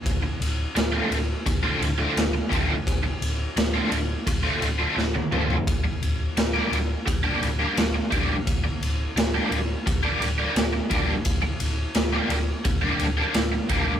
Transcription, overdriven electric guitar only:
X:1
M:4/4
L:1/16
Q:1/4=86
K:Gdor
V:1 name="Overdriven electric guitar"
z4 z [D,A,CF] z3 [D,A,CF] z [D,A,CF] z2 [D,A,CF] z | z4 z [D,A,CF] z3 [D,A,CF] z [D,A,CF] z2 [D,A,CF] z | z4 z [G,B,DG] z3 [G,B,DG] z [G,B,DG] z2 [G,B,DG] z | z4 z [G,B,DG] z3 [G,B,DG] z [G,B,DG] z2 [G,B,DG] z |
z4 z [G,B,DG] z3 [G,B,DG] z [G,B,DG] z2 [G,B,DG] z |]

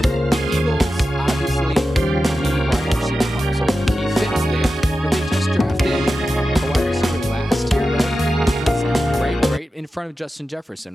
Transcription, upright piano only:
X:1
M:4/4
L:1/8
Q:"Swing" 1/4=125
K:Db
V:1 name="Upright piano"
[B,DAc]3 z4 [B,DAc] | [=G,DFc]3 z4 [G,DFc] | [A,EGcd]3 z4 [A,EGd] | [C,EFd]3 z [_CFAd]2 z [CFAB] |
[=A,B,G_Af]3 z [=DABf]2 z [DABc] |]
V:2 name="Upright piano" clef=bass
D,3 z4 z | E,3 z4 z | A,,3 z4 z | D,3 z4 z |
D,3 z B,,3 z |]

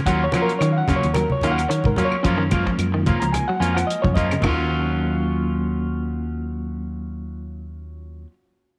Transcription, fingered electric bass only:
X:1
M:4/4
L:1/16
Q:"Swing 16ths" 1/4=110
K:Ebm
V:1 name="Fingered electric bass" clef=bass
E,,2 z2 E,2 z E,,2 z E,,2 z A,, z2 | G,,4 G,,3 D,,2 z F,,2 z G,,3 | E,,16- | E,,16 |]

